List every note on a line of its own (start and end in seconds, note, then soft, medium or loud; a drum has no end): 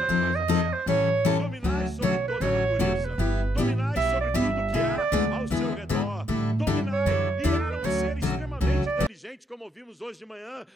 0.00 0.37 C5 medium
0.09 0.71 F2 medium
0.09 0.30 F3 medium
0.09 0.30 C4 medium
0.09 0.31 D#4 medium
0.09 0.31 A4 medium
0.35 0.74 D#5 loud
0.48 0.59 F3 medium
0.48 0.60 C4 medium
0.48 0.60 D#4 medium
0.48 0.60 A4 loud
0.73 0.87 C5 medium
0.86 1.48 A1 medium
0.86 1.08 E3 medium
0.86 1.08 G3 medium
0.86 1.08 C#4 medium
0.86 1.08 E4 medium
0.86 1.09 A4 medium
0.86 1.46 C#5 medium
1.25 1.36 E3 medium
1.25 1.36 G3 medium
1.25 1.37 C#4 medium
1.25 1.37 E4 medium
1.25 1.37 A4 loud
1.63 2.00 D2 medium
1.63 1.85 D3 medium
1.63 1.85 F#3 medium
1.63 1.85 A3 medium
1.63 1.86 C#4 medium
1.63 1.86 F#4 medium
2.01 2.39 B1 medium
2.01 2.14 D3 medium
2.01 2.14 F#3 medium
2.01 2.14 A3 medium
2.01 2.14 C#4 medium
2.01 2.14 F#4 medium
2.01 2.25 C#5 medium
2.28 2.43 B4 medium
2.40 2.78 A1 medium
2.40 2.62 D3 medium
2.40 2.62 F#3 medium
2.40 2.63 A3 medium
2.40 2.63 C#4 medium
2.40 2.63 F#4 medium
2.40 2.80 C#5 medium
2.79 3.17 E1 medium
2.79 2.91 D3 medium
2.79 2.91 F#3 medium
2.79 2.91 A3 medium
2.79 2.91 C#4 medium
2.79 2.92 F#4 medium
2.79 3.06 C#5 medium
3.05 3.58 B4 medium
3.18 3.56 G1 medium
3.18 3.40 G3 medium
3.18 3.40 B3 medium
3.18 3.40 E4 medium
3.18 3.41 G4 medium
3.56 3.94 A1 medium
3.56 3.69 G3 medium
3.56 3.69 B3 medium
3.56 3.69 E4 medium
3.56 3.70 G4 loud
3.96 4.34 B1 medium
3.96 4.17 G3 medium
3.96 4.17 B3 medium
3.96 4.18 E4 medium
3.96 4.18 G4 medium
3.96 4.19 E5 loud
4.21 4.37 D5 medium
4.34 4.72 G1 medium
4.34 4.46 G3 medium
4.34 4.46 B3 medium
4.34 4.46 E4 medium
4.34 4.46 G4 loud
4.34 4.74 E5 medium
4.73 4.96 B1 medium
4.73 4.95 D3 medium
4.73 4.95 G#3 medium
4.73 4.95 B3 medium
4.73 4.95 E4 medium
4.73 4.95 G#4 medium
4.73 4.97 E5 medium
4.97 5.47 D5 medium
4.97 muted upright bass stroke soft
5.12 5.50 D2 medium
5.12 5.23 D3 medium
5.12 5.24 G#3 medium
5.12 5.24 B3 medium
5.12 5.24 E4 medium
5.12 5.24 G#4 medium
5.50 5.88 E2 medium
5.50 5.72 D3 medium
5.50 5.72 G#3 medium
5.50 5.73 B3 medium
5.50 5.73 E4 medium
5.50 5.73 G#4 medium
5.89 6.27 G#2 medium
5.89 6.01 D3 medium
5.89 6.01 G#3 medium
5.89 6.01 B3 medium
5.89 6.01 E4 medium
5.89 6.01 G#4 medium
6.28 6.66 A2 medium
6.28 6.49 D3 medium
6.28 6.50 G3 medium
6.28 6.50 D4 medium
6.28 6.50 E4 medium
6.28 6.50 A4 medium
6.67 7.05 G2 medium
6.67 6.78 D3 medium
6.67 6.78 G3 medium
6.67 6.78 D4 medium
6.67 6.79 E4 medium
6.67 6.79 A4 loud
6.93 7.48 C#5 medium
7.06 7.43 F#2 medium
7.06 7.27 D3 medium
7.06 7.27 G3 medium
7.06 7.28 D4 medium
7.06 7.28 E4 medium
7.06 7.28 A4 medium
7.44 7.82 E2 medium
7.44 7.55 D3 medium
7.44 7.56 G3 medium
7.44 7.56 D4 medium
7.44 7.56 E4 medium
7.44 7.56 A4 medium
7.44 7.72 A4 medium
7.70 7.87 B4 medium
7.83 8.21 D2 medium
7.83 8.05 D3 medium
7.83 8.05 F#3 medium
7.83 8.05 A3 medium
7.83 8.05 C#4 medium
7.83 8.06 F#4 medium
7.83 8.09 C#5 medium
8.22 8.59 B1 medium
8.22 8.33 D3 medium
8.22 8.34 F#3 medium
8.22 8.34 A3 medium
8.22 8.34 C#4 medium
8.22 8.34 F#4 loud
8.60 8.83 C#2 medium
8.60 8.82 D3 medium
8.60 8.82 F#3 medium
8.60 8.82 A3 medium
8.60 8.82 C#4 medium
8.60 8.83 F#4 medium
8.84 9.07 D5 medium
8.84 muted upright bass stroke soft
8.99 9.07 A1 medium
8.99 9.07 D3 medium
8.99 9.07 F#3 medium
8.99 9.07 A3 medium
8.99 9.07 C#4 medium
8.99 9.07 F#4 medium